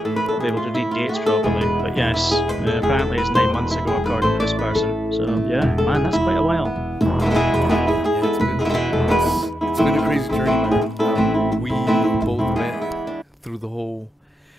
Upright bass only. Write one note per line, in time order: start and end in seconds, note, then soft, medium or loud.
1.44 1.92 E1 loud
1.96 2.53 E1 medium
2.58 2.81 E1 medium
2.83 3.32 E1 medium
3.35 3.93 E1 medium
3.97 4.21 E1 medium
4.23 4.71 A1 loud
4.75 5.32 A1 medium
5.37 5.60 A1 medium
5.62 6.10 E1 loud
6.15 6.72 E1 medium
6.76 6.99 E1 medium
7.01 7.49 E1 medium
7.53 7.93 E1 medium
7.97 8.36 E2 medium
8.41 8.88 E1 medium
8.93 9.32 E1 medium
9.36 9.75 E2 medium
9.80 10.28 A1 loud
10.31 10.70 A1 medium
10.75 11.14 A2 medium
11.18 11.66 A1 loud
11.70 12.09 A1 medium
12.14 12.21 A2 medium
12.22 12.38 G#1 medium
12.39 12.55 E1 medium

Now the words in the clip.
not be able to read dates properly. But yes, uh, apparently it's nine months ago, according to this person. So yeah, man, that's quite a while. God damn, yeah, it's been it's it's been a crazy journey, man. Uh, we both met through the whole